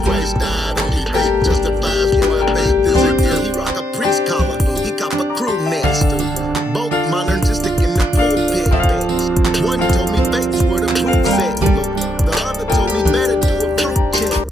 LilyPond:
<<
  \new Staff \with { instrumentName = "Grand piano" } { \time 4/4 \key g \dorian \tempo 4 = 83 << { r1 | r2. r16 <bes'' d'''>16 <a'' c'''>16 <e'' g''>16~ | <e'' g''>16 r2. r8. | r1 |
r2. r16 <g'' bes''>16 <a'' c'''>16 <bes'' d'''>16 | } \\ { <bes a' g''>4 r8 <bes a' g''>4 r8. <bes a' g''>8 r16 | <d' c'' g''>4 r8 <d' c'' g''>4 r4. | <d' a' f''>4 r8 <d' a' f''>4 r8. <d' a' f''>8 r16 | <c' a' e'' f''>4 r8 <c' a' f''>4 r8. <c' a' f''>16 <bes a' f'' g''>8~ |
<bes a' f'' g''>4 r8 <bes a' g''>4 r4. | } >> }
  \new Staff \with { instrumentName = "Steel-string acoustic guitar" } { \time 4/4 \key g \dorian <g a'>8 d'8 a'8 g'8 d'8 g'8 d'8 g'8 | <c' c''>8 d'8 c''8 g'8 d'8 g'8 d'8 g'8 | <d a'>8 d'8 a'8 f'8 d'8 f'8 d'8 f'8 | <f a'>8 c'8 a'8 f'8 c'8 f'8 c'8 g8 |
<g a'>8 d'8 a'8 f'16 g'16 d'8 g'8 d'8 g'8 | }
  \new DrumStaff \with { instrumentName = "Drums" } \drummode { \time 4/4 bd8 tamb8 hc8 tamb8 bd8 tamb8 hc8 tamb8 | bd8 tamb8 hc8 tamb8 bd8 tamb8 hc8 tamb8 | bd8 tamb8 hc8 tamb8 bd8 tamb8 hc8 tamb8 | bd8 tamb8 hc8 tamb8 bd8 tamb8 hc8 tamb8 |
bd8 tamb8 hc8 tamb8 bd8 tamb8 sn8 sn16 sn16 | }
>>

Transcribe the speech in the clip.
Christ died, only faith justifies. Boy, faith is a gift. He rock a priest collar. He cop a crew neck. Both monergistic in the pulpit. Facts. One told me fakes were the proof set. Look, the other told me better do a fruit check.